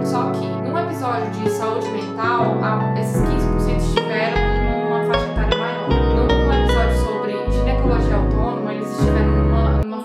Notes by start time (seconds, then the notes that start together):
Already playing: A2 C#3 F#3 A3 B3 C#4 E4 A4
1.46 G#4
1.62 A4
1.84 B4
2.01 A4
2.24 F#4
2.39 C3 G3 A3 B3 E5
2.43 E4
2.80 A5
3.14 E3 F#3 B3 G#4 D#5
3.18 E1 G#3 B3
3.23 D#4
3.97 A#4
4.20 G#4
4.35 F#1 G#4
5.13 G#1 C#5
5.36 G#1
5.52 B4
5.87 C#3 F#3 B3 C#5
5.91 B1 G#3 B3 A#4
5.96 D#4
6.30 B1 A#4
6.52 G#4
6.69 B4
7.47 G#1
7.84 C#3 F#3 G#3 B3
7.89 D#4
8.98 C#3 D#3 E3
9.03 C#2 G#3 B3
9.07 E3 D#4